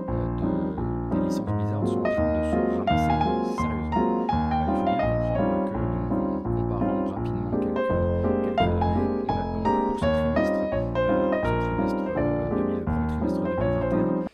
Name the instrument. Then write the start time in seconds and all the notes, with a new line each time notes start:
grand piano
Already playing: C5
0.08 A#1
0.42 F3 G3 C4 C#4 D#4
0.77 A#1
1.11 F3 G3 C4 C#4 D#4
1.47 G#2
1.81 F#3 G#3 A#3 C4 F4
2.05 D#5
2.17 D#2 D#3
2.52 F#3 G#3 A#3 C4 F4
2.87 D#2 D#3 F5
3.10 G#5
3.21 G#5
3.25 F#3 G#3 A#3 C4 F4
3.58 D#2 C6
3.92 F#3 A#3 F4 A#5
3.96 G#3 C4
4.29 D#2 G#5
4.51 G5
4.67 G3 C4 C#4 D#4 F4
4.87 F5
4.99 A#1 A#2 D#5
5.35 G3 C4 C#4 D#4 F4 C#5
5.74 A#1
6.10 G3 C4 C#4 D#4 F4
6.45 A#1 A#2
6.81 G3 C4 C#4 D#4 F4
7.16 A#1
7.52 G#3 A#3 C4 D4 G4
7.76 C5
7.89 F1 F2
8.23 G#3 A#3 C4 D4 G4
8.58 F1 F2 F5
8.81 G#5
8.95 G#3 A#3 C4 D4 G4
9.29 F1 G#5
9.65 G#3 A#3 C4 D4 G4 A#5
10.01 D#2 C#5
10.36 G3 C4 C#4 D#4 F4 D#5
10.72 A#1 C#5
10.95 C5
11.08 G3 C4 C#4 D#4 F4
11.32 D#5
11.42 A#1 A#4
11.78 G3 C4 C#4 D#4 F4
12.06 C5
12.15 A#1 D3 D5
12.51 G#3 A#3 C4 D4 G4
12.87 D#2
13.21 F3 G3 C4 C#4 D#4
13.45 C5
13.57 A#1 C#5
13.81 C5
13.91 F3 G3 C4 C#4 D#4